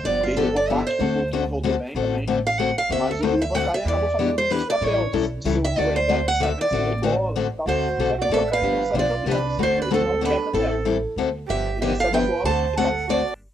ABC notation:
X:1
M:3/4
L:1/8
Q:"Swing" 1/4=188
K:Dmix
V:1 name="Steel-string acoustic guitar"
d =F A d e c- | c2 z4 | z3 =f ^f =f | e A c e f e |
d3 c B d | ^c2 z3 e | d c2 f e d- | d2 z4 |
c3 d e =f- | =f2 d2 B2 | c B A2 B2 | A2 z4 |
e2 e =f g2 | a2 f2 d2 |]
V:2 name="Soprano saxophone"
z6 | z6 | z6 | z6 |
z6 | z6 | z6 | z6 |
F3 F A B- | B2 =F2 D2 | F D C2 D2 | C2 z4 |
G2 G A B2 | c2 A2 F2 |]
V:3 name="Steel-string acoustic guitar"
[D,=F,B,DG] z [D,F,B,DG] z [D,F,B,DG] z | [D,A,CFA] z [D,A,CFA] z [D,A,CFA] z | [D,A,CFA] z [D,A,CFA] z [D,A,CFA] z | [D,A,CFA] z [D,A,CFA] z [D,A,CFA] z |
[E,B,DG] z [E,B,DG] z [E,B,DG] z | [E,G,^CEA] z [E,G,CEA] z [E,G,CEA] z | [D,A,CFA] z [D,A,CFA] z [D,A,CFA] z | [D,A,CFA] z [D,A,CFA] z [D,A,CFA] z |
[D,A,CFA] z [D,A,CFA] z [D,A,CFA] z | [D,=F,B,DG] z [D,F,B,DG] z [D,F,B,DG] z | [D,A,CFA] z [D,A,CFA] z [D,A,CFA] z | [E,G,CEA] z [E,G,CEA] z [D,A,CFA] z |
[D,=F,B,DG] z [D,F,B,DG] z [D,F,B,DG] z | [D,A,CFA] z [D,A,CFA] z [D,A,CFA] z |]
V:4 name="Upright bass" clef=bass
G,,,6 | D,,6 | A,,,6 | D,,6 |
E,,6 | A,,,2 B,,,2 ^C,,2 | D,,6 | A,,,6 |
D,,2 B,,,2 A,,,2 | G,,,2 B,,,2 C,,2 | D,,6 | A,,,4 D,,2 |
G,,,6 | D,,6 |]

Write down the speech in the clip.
perdeu boa parte, quando voltou não voltou bem também. Mas o, o Bacallen acabou fazendo muito esse papel de, de ser o running back que sai para receber bolas e tal. Só que o Bacallen tem um sério problema, assim, ele não quebra teco. Ele recebe a bola e cai no chão.